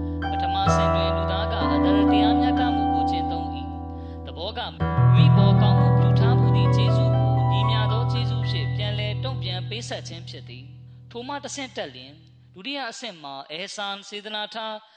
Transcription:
0.00 0.65 E2 medium
0.00 1.96 B3 soft
0.00 1.60 D4 soft
0.00 1.60 B4 soft
0.00 0.67 E5 soft
0.00 0.23 G5 medium
0.00 0.71 A5 medium
0.00 0.65 E6 medium
0.00 0.21 G6 medium
0.00 1.17 A6 medium
0.22 2.56 G5 soft
0.22 2.55 G6 medium
0.66 4.56 E2 medium
0.66 4.58 E5 soft
0.66 4.57 E6 medium
1.60 4.86 C4 soft
1.60 4.86 D4 soft
1.60 5.51 B4 soft
2.08 4.86 F#5 soft
2.08 2.94 F#6 soft
2.57 6.48 G5 soft
2.57 4.79 G6 medium
4.80 9.42 E2 soft
4.80 8.15 G6 soft
4.97 9.59 B2 soft
5.17 9.79 E3 soft
5.36 9.98 G3 soft
5.57 10.19 B3 soft
5.77 10.40 C#4 soft
5.99 10.44 E4 soft
6.20 10.44 G4 soft
6.43 10.44 B4 soft
6.65 10.43 C#5 soft
6.87 10.43 E5 soft
7.13 10.44 G5 soft
7.37 10.43 B5 soft
7.63 10.43 C#6 soft
7.89 10.43 E6 soft
8.16 10.43 G6 soft
8.43 10.43 B6 soft

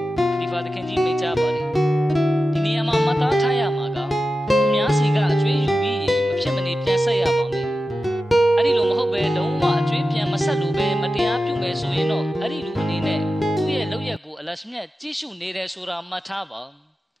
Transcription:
0.00 0.15 G#2 medium
0.00 0.17 D#3 soft
0.00 0.15 C4 soft
0.00 0.15 D#4 soft
0.00 0.17 G4 medium
0.16 1.33 B2 medium
0.16 0.96 F4 medium
0.82 1.72 D#4 soft
0.97 1.35 F#4 medium
1.34 1.59 B2 medium
1.34 1.75 A#4 medium
1.60 1.73 C#3 medium
1.74 3.16 D3 medium
1.74 2.48 F#4 medium
2.10 2.14 D#4 medium
2.15 2.53 E4 medium
2.55 3.31 E4 medium
2.91 3.17 E3 medium
2.91 3.31 A4 loud
3.17 3.29 D3 medium
3.30 4.85 C#3 medium
3.30 3.96 G4 medium
3.96 4.86 F4 soft
4.11 4.49 G#4 medium
4.48 4.86 G#3 medium
4.48 4.88 C5 loud
4.88 5.65 D3 medium
4.88 5.67 G#4 loud
5.29 5.67 G4 medium
5.54 5.65 C4 soft
5.66 6.43 G2 medium
5.66 6.06 G4 medium
6.08 6.46 B4 loud
6.32 6.43 F4 soft
6.45 7.62 C3 medium
6.45 6.85 C5 loud
6.87 7.24 A#4 medium
7.26 7.41 A#4 medium
7.52 8.03 G4 medium
7.63 7.89 C3 medium
7.90 8.02 A#2 medium
8.03 9.58 G#2 medium
8.03 8.19 F#4 medium
8.31 9.21 A#4 medium
8.69 8.81 F#4 soft
8.82 9.63 C4 soft
8.82 9.16 F#4 soft
9.18 10.77 D#3 medium
9.18 9.61 F#4 medium
9.24 9.61 G#4 medium
9.60 11.16 C#3 medium
9.60 10.25 F4 medium
10.26 10.38 F4 soft
10.41 10.73 G4 medium
10.74 11.15 G#3 medium
10.74 11.18 G4 medium
10.80 11.18 G#4 medium
11.17 11.95 A#2 medium
11.17 11.97 F4 medium
11.56 11.82 C3 medium
11.82 11.96 C#3 medium
11.96 12.35 D#3 medium
11.96 12.76 G4 medium
12.35 12.62 F3 medium
12.62 12.75 G3 medium
12.75 14.16 G#2 medium
12.75 14.16 D#3 soft
12.75 13.01 C4 soft
12.75 13.02 D#4 soft
12.75 13.04 G#4 soft
13.02 14.16 C4 soft
13.02 14.16 D#4 soft
13.02 13.41 G#4 soft
13.42 13.57 G#4 medium
13.57 13.83 F#4 medium
13.83 14.16 G#4 loud

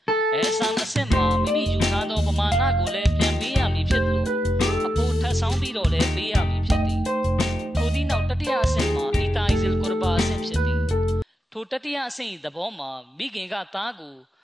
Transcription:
0.08 0.73 A4 loud
0.43 snare medium
0.62 snare medium
0.77 snare medium
0.96 mid tom medium
1.10 1.42 F1 medium
1.10 1.33 F3 medium
1.10 3.86 A3 medium
1.10 1.34 A3 medium
1.10 3.86 D#4 medium
1.10 1.34 D#4 medium
1.10 3.87 G4 medium
1.10 1.34 G4 medium
1.10 1.47 C5 loud
1.10 kick loud
1.10 closed hi-hat medium
1.31 closed hi-hat soft
1.47 2.51 D#5 medium
1.47 closed hi-hat medium
1.66 1.96 F1 medium
1.66 closed hi-hat soft
1.80 2.03 F3 medium
1.80 2.03 A3 medium
1.80 2.04 D#4 medium
1.80 2.04 G4 loud
1.80 snare loud
1.80 closed hi-hat medium
2.01 closed hi-hat soft
2.16 2.47 D#2 medium
2.16 open hi-hat medium
2.36 closed hi-hat soft
2.52 2.82 F1 medium
2.52 2.87 F5 loud
2.52 closed hi-hat medium
2.87 3.94 D#5 medium
2.87 closed hi-hat medium
3.06 3.36 D#2 medium
3.06 kick medium
3.20 3.43 F3 medium
3.20 3.43 A3 medium
3.20 3.43 D#4 medium
3.20 3.44 G4 medium
3.20 snare loud
3.20 closed hi-hat medium
3.41 snare soft
3.41 closed hi-hat soft
3.54 3.87 F1 loud
3.54 3.79 A3 soft
3.54 3.78 D#4 soft
3.54 3.77 G4 medium
3.54 kick medium
3.54 closed hi-hat medium
3.90 4.22 F1 loud
3.90 6.65 A3 medium
3.90 6.65 D#4 medium
3.90 6.66 G4 medium
3.90 4.23 C5 loud
3.90 kick loud
3.90 closed hi-hat medium
4.26 4.62 B4 medium
4.26 closed hi-hat medium
4.45 4.75 F1 medium
4.45 closed hi-hat soft
4.60 4.82 F3 medium
4.60 4.83 A3 medium
4.60 4.83 D#4 medium
4.60 4.83 G4 medium
4.60 5.52 A4 medium
4.60 snare loud
4.60 closed hi-hat medium
4.80 closed hi-hat soft
4.96 5.26 D#2 medium
4.96 open hi-hat medium
5.30 5.61 F1 loud
5.30 closed hi-hat medium
5.50 5.96 G4 medium
5.50 snare soft
5.50 closed hi-hat soft
5.65 closed hi-hat medium
5.84 6.15 D#2 medium
5.84 kick medium
5.84 closed hi-hat soft
5.99 6.22 F3 medium
5.99 6.22 A3 loud
5.99 6.23 D#4 loud
5.99 6.23 G4 medium
5.99 snare loud
5.99 closed hi-hat medium
6.34 6.66 F1 loud
6.34 6.58 A3 medium
6.34 6.58 D#4 medium
6.34 6.57 G4 medium
6.34 kick medium
6.34 closed hi-hat medium
6.69 7.01 F1 medium
6.69 9.44 A3 medium
6.69 9.45 D#4 medium
6.69 6.81 D#5 loud
6.69 9.45 G5 medium
6.69 kick loud
6.69 closed hi-hat medium
6.89 closed hi-hat soft
7.05 7.77 C5 medium
7.05 closed hi-hat medium
7.24 7.55 F1 medium
7.24 closed hi-hat soft
7.39 7.61 F3 medium
7.39 7.62 A3 medium
7.39 7.62 D#4 medium
7.39 7.63 G4 medium
7.39 snare loud
7.39 closed hi-hat medium
7.59 closed hi-hat soft
7.75 8.05 D#2 medium
7.75 8.11 D#5 loud
7.75 open hi-hat medium
7.94 closed hi-hat soft
8.10 8.40 F1 medium
8.10 8.21 D#5 loud
8.10 closed hi-hat medium
8.44 8.81 C5 medium
8.44 closed hi-hat medium
8.64 8.94 D#2 medium
8.64 kick medium
8.78 9.01 F3 medium
8.78 9.01 A3 medium
8.78 9.02 D#4 medium
8.78 9.02 G4 medium
8.78 9.50 G#4 medium
8.78 snare loud
8.78 closed hi-hat medium
8.99 closed hi-hat soft
9.13 9.45 F1 medium
9.13 9.37 A3 soft
9.13 9.37 D#4 soft
9.13 9.36 G4 medium
9.13 kick medium
9.13 closed hi-hat medium
9.48 9.80 F1 loud
9.48 11.22 A3 medium
9.48 11.22 D#4 medium
9.48 11.22 G4 medium
9.48 9.85 A4 medium
9.48 kick loud
9.48 closed hi-hat medium
9.84 10.55 A4 medium
9.84 closed hi-hat medium
10.03 10.34 F1 medium
10.03 closed hi-hat soft
10.17 10.40 F3 medium
10.17 10.41 A3 medium
10.17 10.41 D#4 medium
10.17 10.41 G4 medium
10.17 snare loud
10.17 closed hi-hat medium
10.38 closed hi-hat soft
10.54 10.84 D#2 medium
10.54 10.90 B4 medium
10.54 closed hi-hat medium
10.89 11.19 F1 medium
10.89 11.22 A4 medium
10.89 closed hi-hat medium
11.08 closed hi-hat soft

